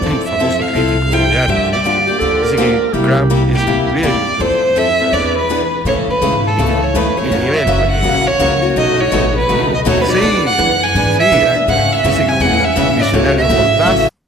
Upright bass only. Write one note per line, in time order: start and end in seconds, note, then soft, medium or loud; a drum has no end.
0.01 0.60 F2 medium
0.74 1.33 C2 medium
1.47 2.06 G2 medium
2.21 2.79 D2 medium
2.93 3.52 C2 medium
3.67 3.98 D2 medium
4.03 4.34 E2 medium
4.40 4.98 F2 medium
5.12 5.71 E2 medium
5.85 6.06 A2 medium
6.07 muted upright bass stroke soft
6.21 6.57 G#2 medium
6.58 6.93 C#2 medium
6.94 7.15 E2 medium
7.17 muted upright bass stroke soft
7.30 7.66 F#2 medium
7.66 8.02 F#1 medium
8.02 8.38 A#1 medium
8.39 8.75 C#2 medium
8.76 9.12 B1 medium
9.12 9.48 A1 medium
9.49 9.85 C#2 medium
9.86 10.21 D#2 medium
10.22 10.57 E2 medium
10.58 10.94 F#2 medium
10.95 11.30 G#2 medium
11.31 11.67 B2 medium
11.68 12.03 G#2 medium
12.04 12.39 F#2 medium
12.40 12.75 E2 medium
12.76 13.12 G#2 medium
13.13 13.48 C#2 medium
13.49 13.85 G#1 medium
13.85 14.09 A1 medium